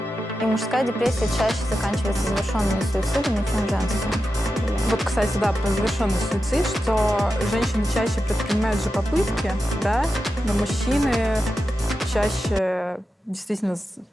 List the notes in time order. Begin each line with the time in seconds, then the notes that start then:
Already playing: A2 E3 A3 D4 G4 C5 E5
0.18 A3, swell
0.29 A3
0.40 A3
0.51 A3
0.62 A3
0.73 A4
0.95 A3
1.05 A3, kick, closed hi-hat, crash, ride, impact
1.17 cross-stick, closed hi-hat
1.28 A1, open hi-hat, ride
1.39 C4, cross-stick, clap, closed hi-hat
1.49 kick, snare, clap, closed hi-hat, ride
1.61 B3, closed hi-hat
1.71 B1 A3, cross-stick, open hi-hat, ride
1.83 closed hi-hat
1.93 A3, kick, cross-stick, closed hi-hat, ride
2.05 A3, closed hi-hat
2.15 A1 G3, open hi-hat, ride
2.27 A1 A3, cross-stick, closed hi-hat
2.37 C4, kick, snare, clap, closed hi-hat, ride
2.49 B3, cross-stick, snare, closed hi-hat
2.59 A1, open hi-hat, ride
2.70 A3, closed hi-hat
2.81 A3, kick, cross-stick, closed hi-hat, ride
2.92 closed hi-hat, ride
3.02 A1, cross-stick, open hi-hat, ride
3.14 C4, snare, clap, closed hi-hat
3.25 kick, snare, clap, closed hi-hat, ride
3.36 B3, cross-stick, closed hi-hat
3.47 A1 A3, open hi-hat, ride
3.58 cross-stick, snare, closed hi-hat
3.69 A3, kick, closed hi-hat, ride
3.80 A3, snare, closed hi-hat
3.90 A1 G3, cross-stick, open hi-hat, ride
4.02 G1 A3, closed hi-hat
4.12 C4, kick, cross-stick, snare, clap, closed hi-hat, ride
4.24 B3, closed hi-hat
4.34 A1, snare, open hi-hat, ride
4.46 A3, cross-stick, closed hi-hat
4.56 A3, kick, closed hi-hat, ride
4.68 cross-stick, closed hi-hat
4.78 A1, open hi-hat, ride
4.89 C4, clap, closed hi-hat
5.00 kick, cross-stick, snare, clap, closed hi-hat, ride
5.11 B3, closed hi-hat
5.22 B1 A3, cross-stick, open hi-hat, ride
5.33 closed hi-hat
5.44 A3, kick, closed hi-hat, ride
5.55 A3, cross-stick, closed hi-hat
5.66 A1 G3, open hi-hat, ride
5.77 A1 A3, cross-stick, closed hi-hat
5.87 C4, kick, snare, clap, closed hi-hat, ride
5.99 B3, snare, closed hi-hat
6.09 A1, open hi-hat, ride
6.21 A3, closed hi-hat
6.31 A3, kick, cross-stick, closed hi-hat, ride
6.42 closed hi-hat, ride
6.53 A1, open hi-hat, ride
6.64 C4, cross-stick, snare, clap, closed hi-hat
6.75 kick, snare, clap, closed hi-hat, ride
6.87 B3, cross-stick, closed hi-hat
6.97 A1 A3, open hi-hat, ride
7.08 snare, closed hi-hat
7.19 A3, kick, cross-stick, closed hi-hat, ride
7.30 A3, snare, closed hi-hat
7.41 A2 A3, cross-stick, open hi-hat, ride
7.52 G1 A3, closed hi-hat
7.62 C4, kick, snare, clap, closed hi-hat, ride
7.74 A3, cross-stick, closed hi-hat
7.84 A1, snare, open hi-hat, ride
7.96 C4, cross-stick, closed hi-hat
8.05 A3, kick, closed hi-hat, ride
8.18 cross-stick, closed hi-hat
8.28 A1, open hi-hat, ride
8.40 C4, cross-stick, clap, closed hi-hat
8.50 kick, snare, clap, closed hi-hat, ride
8.62 B3, closed hi-hat
8.72 B1 A3, cross-stick, open hi-hat, ride
8.84 closed hi-hat
8.94 A3, kick, cross-stick, closed hi-hat, ride
9.06 A3, closed hi-hat
9.16 A1 G3, open hi-hat, ride
9.27 A1 A3, cross-stick, closed hi-hat
9.38 C4, kick, snare, clap, closed hi-hat, ride
9.49 B3, cross-stick, snare, closed hi-hat
9.60 A1, open hi-hat, ride
9.71 A3, closed hi-hat
9.81 A3, kick, cross-stick, closed hi-hat, ride
9.93 closed hi-hat, ride
10.03 A1, cross-stick, open hi-hat, ride
10.15 C4, snare, clap, closed hi-hat
10.25 kick, snare, clap, closed hi-hat, ride
10.37 B3, cross-stick, closed hi-hat
10.47 A1 A3, open hi-hat, ride
10.58 cross-stick, snare, closed hi-hat
10.69 A3, kick, closed hi-hat, ride
10.81 A3, snare, closed hi-hat
10.91 A1 G3, cross-stick, open hi-hat, ride
11.03 G1 A3, closed hi-hat
11.12 C4, kick, cross-stick, snare, clap, closed hi-hat, ride
11.25 B3, closed hi-hat
11.35 A1, snare, open hi-hat, ride
11.46 A3, cross-stick, closed hi-hat
11.57 A3, kick, closed hi-hat, ride
11.68 cross-stick, closed hi-hat
11.79 A1, open hi-hat, ride
11.90 C4, clap, closed hi-hat
12.01 kick, cross-stick, snare, clap, closed hi-hat, ride
12.12 B3, closed hi-hat
12.22 B1 A3, cross-stick, snare, open hi-hat, ride
12.34 snare, closed hi-hat
12.44 A3, kick, closed hi-hat, ride
12.56 A3